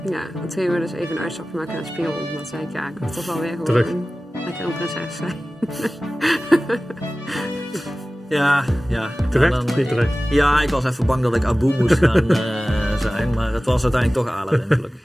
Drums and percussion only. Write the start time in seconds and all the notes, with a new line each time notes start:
8.68 kick
9.19 kick
9.68 finger snap, snare
10.02 kick
10.52 cross-stick
10.68 finger snap, snare
11.02 kick
11.35 kick
12.35 finger snap, snare
12.68 kick
13.01 finger snap, snare
13.19 cross-stick
13.68 kick
14.02 kick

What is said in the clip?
Ja, toen gingen we dus even een uitstapje maken naar spion. Maar toen zei ik, ja, ik wil toch wel weer gewoon Terug. lekker een prinses zijn. Ja, ja. Terecht? Ja, dan- Niet terecht. Ja, ik was even bang dat ik Abu moest gaan eh, zijn, maar het was uiteindelijk toch Aladdin gelukkig.